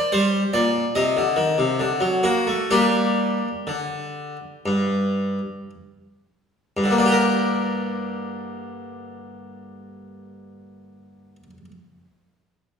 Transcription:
0.00 0.12 D5 medium
0.12 0.42 G3 medium
0.12 0.53 C5 medium
0.53 0.83 A#2 medium
0.53 0.94 D5 medium
0.95 1.15 C3 medium
0.95 2.24 D#5 medium
1.17 1.36 D3 medium
1.36 1.56 D#3 medium
1.58 1.78 C3 medium
1.80 2.00 D3 medium
2.00 2.22 F#3 medium
2.23 2.45 A#3 medium
2.23 2.70 F#4 medium
2.47 2.69 A3 soft
2.71 3.38 G3 soft
2.71 3.48 A#3 soft
2.71 3.48 D4 soft
2.71 5.70 G4 medium
3.67 4.36 D3 soft
4.66 5.38 G2 soft
6.77 11.36 G2 medium
6.84 11.43 D3 soft
6.91 11.50 A#3 soft
6.98 11.57 D4 soft
7.06 11.65 G4 soft
7.12 11.71 A#4 soft

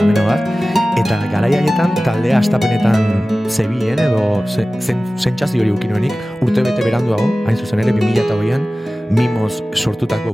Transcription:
0.00 0.14 E3 medium
0.00 0.16 G#3 medium
0.00 0.15 B3 medium
0.00 0.16 G#4 medium
0.00 0.15 E5 loud
0.15 0.92 E3 medium
0.15 0.74 C#5 loud
0.29 0.75 A#3 medium
0.45 0.91 F#3 medium
0.61 0.75 F#4 medium
0.75 1.06 A#3 medium
0.75 1.05 A#5 loud
0.92 1.07 F#3 medium
1.05 1.96 D#3 medium
1.05 1.49 G#5 loud
1.21 1.67 B3 medium
1.35 1.83 F#3 medium
1.52 1.99 F#4 medium
1.52 1.67 F#5 medium
1.67 1.99 B3 medium
1.67 1.97 A5 loud
1.84 1.97 F#3 medium
1.96 2.93 E3 medium
1.96 2.45 B4 loud
2.14 2.60 B3 medium
2.30 2.78 G#3 medium
2.46 2.95 G#4 medium
2.61 2.95 B3 medium
2.61 2.93 F#5 loud
2.80 2.95 G#3 soft
2.94 3.96 A2 medium
2.94 3.95 E5 medium
3.10 3.62 C#4 soft
3.29 3.79 A3 soft
3.45 3.99 A4 soft
3.64 3.99 C#4 soft
3.80 3.99 A3 medium
3.98 6.07 B2 medium
3.98 5.01 D#5 medium
4.17 4.72 B3 medium
4.35 4.89 F#3 soft
4.54 5.58 F#4 soft
4.73 5.23 B3 soft
4.90 5.41 F#3 soft
5.24 5.75 B3 soft
5.42 5.94 F#3 soft
5.59 6.12 F#4 soft
5.76 6.12 B3 soft
5.95 6.10 F#3 soft
6.09 8.13 E3 soft
6.09 6.61 B4 medium
6.47 7.18 G#3 soft
6.65 6.81 D#5 medium
6.81 7.50 B3 soft
6.81 6.99 C#5 medium
6.99 7.17 A4 medium
7.18 7.81 G#3 soft
7.18 7.81 B4 medium
7.51 8.18 B3 soft
7.82 8.17 G#3 soft
7.82 8.00 A4 medium
8.01 8.15 F#4 medium
8.16 10.06 E3 medium
8.16 9.13 G#4 medium
8.52 9.16 B3 soft
8.86 9.48 D#4 soft
9.17 9.78 B3 soft
9.17 10.06 A4 medium
9.49 10.10 D#4 soft
9.79 10.10 B3 soft
10.10 10.29 E3 medium
10.10 10.29 B4 medium

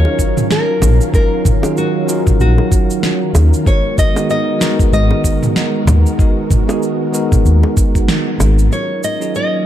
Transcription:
0.00 8.67 D#3 medium
0.00 1.12 F#3 medium
0.00 3.62 F#3 medium
0.00 1.13 C#4 medium
0.00 3.62 C#4 medium
0.00 1.14 D#4 medium
0.00 1.14 F4 medium
0.00 1.64 G#4 loud
0.00 1.15 A#4 loud
0.00 3.62 A#4 medium
0.00 0.47 C#5 loud
0.00 3.62 F5 medium
0.05 high bongo medium
0.19 kick medium
0.19 cabasa medium
0.37 mid tom medium
0.37 cabasa soft
0.51 1.10 A#4 medium
0.51 snare medium
0.51 cabasa soft
0.82 0.96 A#1 medium
0.82 mid tom medium
0.82 high bongo medium
0.82 cabasa medium
1.01 cabasa soft
1.12 1.58 F#3 medium
1.12 1.59 C#4 medium
1.12 1.59 D#4 medium
1.12 1.59 F4 medium
1.12 1.73 A#4 medium
1.12 1.60 A#4 medium
1.12 kick loud
1.12 cabasa soft
1.45 kick loud
1.45 mid tom medium
1.45 cabasa medium
1.62 2.04 F#3 medium
1.62 2.05 C#4 medium
1.62 2.05 D#4 medium
1.62 2.05 F4 medium
1.62 2.06 G#4 loud
1.62 high bongo medium
1.62 cabasa soft
1.77 2.36 F#4 medium
1.77 cabasa soft
2.07 2.21 F#3 medium
2.07 2.22 C#4 medium
2.07 2.22 D#4 medium
2.07 2.22 F4 medium
2.07 2.23 A#4 loud
2.07 cabasa medium
2.27 kick medium
2.27 mid tom medium
2.27 cabasa soft
2.40 2.54 A#1 medium
2.40 3.31 F#4 medium
2.40 cabasa soft
2.58 high bongo medium
2.72 kick medium
2.72 cabasa medium
2.90 cabasa soft
3.03 snare medium
3.03 cabasa soft
3.35 3.49 D#2 medium
3.35 high bongo medium
3.35 cabasa medium
3.54 cabasa soft
3.65 4.11 G#3 medium
3.65 8.68 G#3 medium
3.65 4.11 B3 medium
3.65 8.67 B3 medium
3.65 4.12 D#4 medium
3.65 8.67 F#4 loud
3.65 4.12 F#4 medium
3.65 8.68 A#4 medium
3.65 4.12 A#4 medium
3.65 3.98 C#5 loud
3.65 kick loud
3.65 cabasa soft
3.98 4.29 D#5 medium
3.98 kick loud
3.98 cabasa medium
4.15 4.57 G#3 medium
4.15 4.57 B3 medium
4.15 4.58 D#4 medium
4.15 4.58 F#4 medium
4.15 4.58 G#4 loud
4.15 high bongo medium
4.15 cabasa soft
4.30 4.89 D#5 medium
4.30 cabasa soft
4.59 4.74 G#3 medium
4.59 4.74 B3 medium
4.59 4.74 D#4 medium
4.59 4.75 F#4 medium
4.59 4.75 A#4 loud
4.59 snare medium
4.59 cabasa medium
4.79 kick medium
4.79 cabasa soft
4.93 5.07 G#1 medium
4.93 8.05 D#5 loud
4.93 cabasa soft
5.11 high bongo medium
5.24 kick medium
5.24 cabasa medium
5.43 mid tom medium
5.43 cabasa soft
5.56 snare medium
5.56 cabasa soft
5.87 6.01 D#2 medium
5.87 mid tom medium
5.87 high bongo medium
5.87 cabasa medium
6.06 cabasa soft
6.18 6.64 G#3 medium
6.18 6.64 B3 medium
6.18 6.64 D#4 medium
6.18 6.65 F#4 medium
6.18 6.65 A#4 medium
6.18 kick loud
6.18 cabasa soft
6.51 kick medium
6.51 mid tom medium
6.51 cabasa medium
6.67 7.10 G#3 medium
6.67 7.10 B3 medium
6.67 7.10 D#4 medium
6.67 7.11 F#4 medium
6.67 7.11 G#4 loud
6.67 high bongo medium
6.67 cabasa soft
6.83 cabasa soft
7.12 7.26 G#3 medium
7.12 7.27 B3 medium
7.12 7.27 D#4 medium
7.12 7.27 F#4 medium
7.12 7.28 A#4 loud
7.12 cabasa medium
7.32 kick loud
7.32 mid tom medium
7.32 cabasa soft
7.45 7.59 D#2 medium
7.45 cabasa soft
7.63 high bongo medium
7.77 kick loud
7.77 cabasa medium
7.95 kick medium
7.95 cabasa soft
8.08 snare medium
8.08 cabasa soft
8.40 8.65 G#1 loud
8.40 high bongo medium
8.40 cabasa medium
8.59 cabasa soft
8.70 9.65 D#3 medium
8.70 9.16 F#3 medium
8.70 9.65 F#3 medium
8.70 9.65 A#3 medium
8.70 9.17 C#4 medium
8.70 9.65 C#4 medium
8.70 9.17 D#4 medium
8.70 9.17 F4 medium
8.70 9.18 A#4 medium
8.70 9.04 C#5 medium
8.70 9.65 F5 medium
8.70 cabasa soft
9.04 9.33 D#5 medium
9.04 cabasa medium
9.20 9.62 F#3 medium
9.20 9.62 C#4 medium
9.20 9.63 D#4 medium
9.20 9.63 F4 medium
9.20 9.63 G#4 medium
9.20 cabasa soft
9.35 9.65 D#5 medium
9.35 cabasa soft

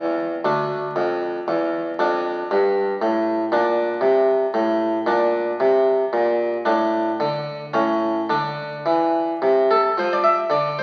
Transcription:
0.00 0.34 E2 medium
0.00 0.40 C4 soft
0.45 0.86 D2 medium
0.45 1.96 D4 soft
0.96 1.37 F2 medium
1.48 1.89 E2 medium
1.99 2.41 F2 medium
1.99 3.49 D4 medium
2.51 2.92 G2 medium
3.02 3.43 A2 medium
3.52 3.94 A#2 medium
3.52 5.04 D4 medium
4.01 4.44 C3 medium
4.54 4.96 A2 medium
5.06 5.49 A#2 medium
5.06 6.62 D4 medium
5.60 6.02 C3 medium
6.13 6.55 A#2 medium
6.65 7.09 A2 medium
6.65 7.70 D4 soft
7.20 7.64 D3 medium
7.73 8.19 A2 medium
7.73 8.26 C#4 soft
8.29 8.75 D3 medium
8.29 9.94 D4 soft
8.86 9.31 E3 medium
9.42 9.87 C3 medium
9.71 9.94 A4 medium
9.98 10.37 F3 medium
9.98 10.12 C5 loud
10.13 10.26 D5 loud
10.24 10.48 E5 loud
10.50 10.83 D3 medium
10.50 10.74 D5 medium
10.79 10.83 C5 medium

